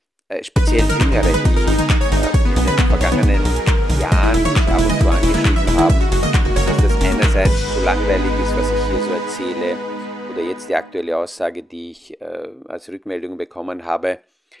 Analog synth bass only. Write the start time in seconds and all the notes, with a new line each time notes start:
0.79 G#1
1.12 G#1
1.23 G#1
1.67 G#1
2.12 G#1
2.56 B1
2.90 B1
3.01 B1
3.45 B1
3.90 B1
4.34 E1
4.67 E1
4.79 E1
5.23 E1
5.67 E1
6.12 F#1
6.45 F#1
6.56 F#1
7.01 F#1
7.45 G#1